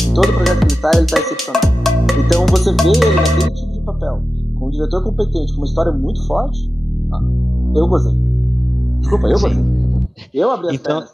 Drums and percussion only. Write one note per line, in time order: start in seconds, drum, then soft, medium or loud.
0.00 open hi-hat medium
0.23 cross-stick loud
0.23 closed hi-hat medium
0.46 cross-stick medium
0.46 open hi-hat medium
0.62 kick loud
0.70 closed hi-hat medium
0.93 kick loud
0.93 open hi-hat medium
1.08 closed hi-hat soft
1.16 cross-stick loud
1.16 closed hi-hat medium
1.39 open hi-hat medium
1.55 closed hi-hat soft
1.55 low woodblock medium
1.62 kick loud
1.62 closed hi-hat medium
1.86 open hi-hat medium
1.86 low woodblock medium
2.09 cross-stick medium
2.09 closed hi-hat medium
2.32 open hi-hat medium
2.48 kick loud
2.48 closed hi-hat soft
2.56 closed hi-hat medium
2.79 open hi-hat medium
2.79 low woodblock medium
2.94 closed hi-hat medium
3.02 cross-stick loud
3.02 closed hi-hat medium
3.17 low woodblock medium
3.26 open hi-hat medium
3.41 closed hi-hat soft